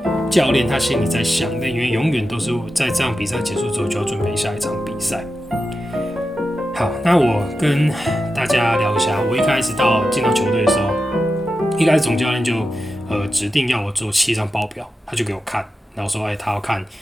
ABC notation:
X:1
M:3/4
L:1/16
Q:1/4=134
K:Am
V:1 name="Grand piano"
[Ace]3 c [FBd]2 c B [^GBd]2 B2 | [EB]4 [CEA]4 z4 | [K:Fm] c4 B2 A2 F2 G2 | A4 c6 z2 |
f4 e2 d2 B2 c2 | d4 f6 z2 | [K:Bphr] e4 d2 c2 A2 B2 | ^d4 c2 B2 A2 B2 |
d2 c2 B3 A G2 G2 | ^D8- D2 z2 |]
V:2 name="Grand piano" clef=bass
[C,,E,A,C]4 [D,,F,B,]4 [E,,E,^G,B,]4 | A,,,4 A,4 [E,A,C]4 | [K:Fm] F,,,4 [F,A,C]4 [F,A,C]4 | A,,,4 [F,C]4 [F,C]4 |
B,,,4 [F,B,D]4 [F,B,D]4 | D,,4 [F,B,D]4 [F,B,D]4 | [K:Bphr] A,,,4 [F,C]4 [F,C]4 | B,,,4 [F,A,B,]4 [F,A,B,]4 |
C,,4 [E,G,E]4 [E,G,E]4 | [B,,B,]4 F,,4 B,,,4 |]